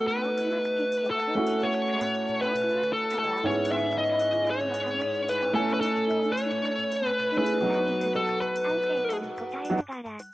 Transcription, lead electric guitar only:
0, 0, Header, 1, 2, 480
1, 0, Start_track
1, 0, Tempo, 521739
1, 1254, Time_signature, 4, 2, 24, 8
1, 9023, End_track
2, 0, Start_track
2, 0, Title_t, "Lead electric guitar"
2, 0, Program_c, 0, 29
2, 69, Note_on_c, 0, 71, 91
2, 1013, Note_off_c, 0, 71, 0
2, 1017, Note_on_c, 0, 69, 87
2, 1499, Note_on_c, 0, 73, 93
2, 1510, Note_off_c, 0, 69, 0
2, 2217, Note_on_c, 0, 71, 93
2, 2238, Note_off_c, 0, 73, 0
2, 2692, Note_off_c, 0, 71, 0
2, 2695, Note_on_c, 0, 69, 88
2, 2924, Note_off_c, 0, 69, 0
2, 2935, Note_on_c, 0, 69, 81
2, 3179, Note_on_c, 0, 73, 104
2, 3182, Note_off_c, 0, 69, 0
2, 3415, Note_off_c, 0, 73, 0
2, 3419, Note_on_c, 0, 76, 98
2, 3657, Note_off_c, 0, 76, 0
2, 3660, Note_on_c, 0, 75, 97
2, 4140, Note_off_c, 0, 75, 0
2, 4144, Note_on_c, 0, 73, 102
2, 4869, Note_on_c, 0, 71, 91
2, 4880, Note_off_c, 0, 73, 0
2, 5098, Note_off_c, 0, 71, 0
2, 5102, Note_on_c, 0, 69, 97
2, 5275, Note_off_c, 0, 69, 0
2, 5278, Note_on_c, 0, 71, 67
2, 5338, Note_off_c, 0, 71, 0
2, 5343, Note_on_c, 0, 69, 87
2, 5814, Note_on_c, 0, 73, 97
2, 5833, Note_off_c, 0, 69, 0
2, 6504, Note_off_c, 0, 73, 0
2, 6504, Note_on_c, 0, 71, 97
2, 6788, Note_off_c, 0, 71, 0
2, 6788, Note_on_c, 0, 71, 92
2, 7464, Note_off_c, 0, 71, 0
2, 7505, Note_on_c, 0, 69, 91
2, 7738, Note_off_c, 0, 69, 0
2, 7741, Note_on_c, 0, 71, 83
2, 8421, Note_off_c, 0, 71, 0
2, 9023, End_track
0, 0, End_of_file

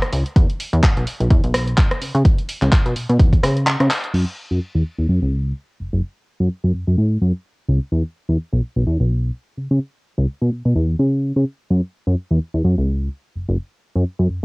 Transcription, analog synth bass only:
0, 0, Header, 1, 2, 480
1, 0, Start_track
1, 0, Key_signature, 3, "minor"
1, 0, Tempo, 472441
1, 368, Time_signature, 4, 2, 24, 8
1, 14680, End_track
2, 0, Start_track
2, 0, Title_t, "Analog synth bass"
2, 0, Program_c, 0, 38
2, 127, Note_on_c, 0, 37, 91
2, 238, Note_off_c, 0, 37, 0
2, 365, Note_on_c, 0, 40, 98
2, 476, Note_off_c, 0, 40, 0
2, 742, Note_on_c, 0, 40, 98
2, 828, Note_off_c, 0, 40, 0
2, 983, Note_on_c, 0, 35, 86
2, 1069, Note_off_c, 0, 35, 0
2, 1222, Note_on_c, 0, 35, 78
2, 1308, Note_off_c, 0, 35, 0
2, 1326, Note_on_c, 0, 40, 105
2, 1437, Note_off_c, 0, 40, 0
2, 1460, Note_on_c, 0, 35, 88
2, 1776, Note_off_c, 0, 35, 0
2, 2047, Note_on_c, 0, 49, 41
2, 2155, Note_off_c, 0, 49, 0
2, 2180, Note_on_c, 0, 49, 84
2, 2267, Note_off_c, 0, 49, 0
2, 2660, Note_on_c, 0, 37, 96
2, 2747, Note_off_c, 0, 37, 0
2, 2903, Note_on_c, 0, 47, 85
2, 2989, Note_off_c, 0, 47, 0
2, 3005, Note_on_c, 0, 47, 43
2, 3114, Note_off_c, 0, 47, 0
2, 3144, Note_on_c, 0, 47, 81
2, 3229, Note_off_c, 0, 47, 0
2, 3486, Note_on_c, 0, 49, 84
2, 3822, Note_off_c, 0, 49, 0
2, 3861, Note_on_c, 0, 49, 83
2, 3948, Note_off_c, 0, 49, 0
2, 4204, Note_on_c, 0, 42, 93
2, 4316, Note_off_c, 0, 42, 0
2, 4582, Note_on_c, 0, 42, 93
2, 4668, Note_off_c, 0, 42, 0
2, 4824, Note_on_c, 0, 40, 81
2, 4909, Note_off_c, 0, 40, 0
2, 5063, Note_on_c, 0, 40, 73
2, 5149, Note_off_c, 0, 40, 0
2, 5169, Note_on_c, 0, 42, 95
2, 5279, Note_off_c, 0, 42, 0
2, 5303, Note_on_c, 0, 37, 79
2, 5617, Note_off_c, 0, 37, 0
2, 5891, Note_on_c, 0, 30, 39
2, 5997, Note_off_c, 0, 30, 0
2, 6024, Note_on_c, 0, 30, 82
2, 6109, Note_off_c, 0, 30, 0
2, 6503, Note_on_c, 0, 42, 95
2, 6589, Note_off_c, 0, 42, 0
2, 6744, Note_on_c, 0, 42, 77
2, 6829, Note_off_c, 0, 42, 0
2, 6847, Note_on_c, 0, 42, 41
2, 6955, Note_off_c, 0, 42, 0
2, 6984, Note_on_c, 0, 42, 71
2, 7069, Note_off_c, 0, 42, 0
2, 7089, Note_on_c, 0, 45, 76
2, 7290, Note_off_c, 0, 45, 0
2, 7330, Note_on_c, 0, 42, 90
2, 7439, Note_off_c, 0, 42, 0
2, 7807, Note_on_c, 0, 37, 89
2, 7917, Note_off_c, 0, 37, 0
2, 8045, Note_on_c, 0, 40, 93
2, 8157, Note_off_c, 0, 40, 0
2, 8420, Note_on_c, 0, 40, 89
2, 8507, Note_off_c, 0, 40, 0
2, 8662, Note_on_c, 0, 35, 79
2, 8748, Note_off_c, 0, 35, 0
2, 8902, Note_on_c, 0, 35, 77
2, 8988, Note_off_c, 0, 35, 0
2, 9009, Note_on_c, 0, 40, 98
2, 9119, Note_off_c, 0, 40, 0
2, 9144, Note_on_c, 0, 35, 79
2, 9458, Note_off_c, 0, 35, 0
2, 9728, Note_on_c, 0, 49, 39
2, 9835, Note_off_c, 0, 49, 0
2, 9863, Note_on_c, 0, 49, 82
2, 9949, Note_off_c, 0, 49, 0
2, 10343, Note_on_c, 0, 37, 90
2, 10429, Note_off_c, 0, 37, 0
2, 10583, Note_on_c, 0, 47, 81
2, 10669, Note_off_c, 0, 47, 0
2, 10824, Note_on_c, 0, 47, 76
2, 10909, Note_off_c, 0, 47, 0
2, 10928, Note_on_c, 0, 40, 74
2, 11129, Note_off_c, 0, 40, 0
2, 11168, Note_on_c, 0, 49, 77
2, 11503, Note_off_c, 0, 49, 0
2, 11543, Note_on_c, 0, 49, 75
2, 11629, Note_off_c, 0, 49, 0
2, 11891, Note_on_c, 0, 42, 93
2, 12000, Note_off_c, 0, 42, 0
2, 12263, Note_on_c, 0, 42, 91
2, 12349, Note_off_c, 0, 42, 0
2, 12505, Note_on_c, 0, 40, 80
2, 12590, Note_off_c, 0, 40, 0
2, 12743, Note_on_c, 0, 40, 75
2, 12829, Note_off_c, 0, 40, 0
2, 12847, Note_on_c, 0, 42, 98
2, 12957, Note_off_c, 0, 42, 0
2, 12984, Note_on_c, 0, 37, 77
2, 13298, Note_off_c, 0, 37, 0
2, 13567, Note_on_c, 0, 30, 37
2, 13675, Note_off_c, 0, 30, 0
2, 13701, Note_on_c, 0, 30, 87
2, 13788, Note_off_c, 0, 30, 0
2, 14179, Note_on_c, 0, 42, 93
2, 14267, Note_off_c, 0, 42, 0
2, 14419, Note_on_c, 0, 42, 83
2, 14507, Note_off_c, 0, 42, 0
2, 14525, Note_on_c, 0, 42, 41
2, 14634, Note_off_c, 0, 42, 0
2, 14680, End_track
0, 0, End_of_file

